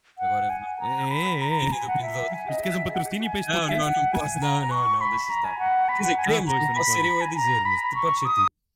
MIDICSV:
0, 0, Header, 1, 2, 480
1, 0, Start_track
1, 0, Key_signature, 5, "major"
1, 0, Tempo, 609756
1, 143, Time_signature, 3, 2, 24, 8
1, 2540, Tempo, 591716
1, 6799, End_track
2, 0, Start_track
2, 0, Title_t, "Flute"
2, 0, Program_c, 0, 73
2, 144, Note_on_c, 0, 78, 55
2, 391, Note_on_c, 0, 80, 47
2, 402, Note_off_c, 0, 78, 0
2, 625, Note_off_c, 0, 80, 0
2, 630, Note_on_c, 0, 82, 52
2, 872, Note_on_c, 0, 83, 55
2, 883, Note_off_c, 0, 82, 0
2, 1115, Note_on_c, 0, 82, 57
2, 1126, Note_off_c, 0, 83, 0
2, 1356, Note_on_c, 0, 80, 54
2, 1368, Note_off_c, 0, 82, 0
2, 1472, Note_off_c, 0, 80, 0
2, 1475, Note_on_c, 0, 78, 54
2, 1589, Note_off_c, 0, 78, 0
2, 1592, Note_on_c, 0, 76, 54
2, 1837, Note_on_c, 0, 80, 49
2, 1849, Note_off_c, 0, 76, 0
2, 1958, Note_on_c, 0, 75, 54
2, 1970, Note_off_c, 0, 80, 0
2, 2076, Note_on_c, 0, 76, 48
2, 2088, Note_off_c, 0, 75, 0
2, 2307, Note_off_c, 0, 76, 0
2, 2312, Note_on_c, 0, 78, 56
2, 2364, Note_off_c, 0, 78, 0
2, 2556, Note_on_c, 0, 80, 59
2, 2917, Note_on_c, 0, 76, 54
2, 2929, Note_off_c, 0, 80, 0
2, 3028, Note_on_c, 0, 78, 62
2, 3040, Note_off_c, 0, 76, 0
2, 3270, Note_on_c, 0, 80, 61
2, 3282, Note_off_c, 0, 78, 0
2, 3509, Note_on_c, 0, 82, 67
2, 3521, Note_off_c, 0, 80, 0
2, 3745, Note_on_c, 0, 85, 75
2, 3757, Note_off_c, 0, 82, 0
2, 3986, Note_on_c, 0, 83, 71
2, 3998, Note_off_c, 0, 85, 0
2, 4220, Note_on_c, 0, 82, 69
2, 4232, Note_off_c, 0, 83, 0
2, 4341, Note_on_c, 0, 80, 67
2, 4353, Note_off_c, 0, 82, 0
2, 4452, Note_off_c, 0, 80, 0
2, 4457, Note_on_c, 0, 78, 72
2, 4697, Note_on_c, 0, 83, 68
2, 4709, Note_off_c, 0, 78, 0
2, 4813, Note_off_c, 0, 83, 0
2, 4817, Note_on_c, 0, 78, 59
2, 4927, Note_off_c, 0, 78, 0
2, 4932, Note_on_c, 0, 80, 76
2, 4986, Note_off_c, 0, 80, 0
2, 5173, Note_on_c, 0, 82, 86
2, 5408, Note_on_c, 0, 83, 76
2, 5420, Note_off_c, 0, 82, 0
2, 5772, Note_on_c, 0, 80, 73
2, 5784, Note_off_c, 0, 83, 0
2, 5883, Note_off_c, 0, 80, 0
2, 5887, Note_on_c, 0, 82, 95
2, 6130, Note_on_c, 0, 83, 76
2, 6143, Note_off_c, 0, 82, 0
2, 6364, Note_off_c, 0, 83, 0
2, 6369, Note_on_c, 0, 85, 81
2, 6616, Note_on_c, 0, 87, 94
2, 6629, Note_off_c, 0, 85, 0
2, 6799, Note_off_c, 0, 87, 0
2, 6799, End_track
0, 0, End_of_file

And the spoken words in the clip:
Agora vamos É, é, é. do Pingo Doce. Mas tu queres um patrocínio para este Não, podcast? não, não posso. Não, não, não, deixa estar. Quer dizer, queremos, pois, tu não não posso ser eu a dizer, mas tu podes ser tu.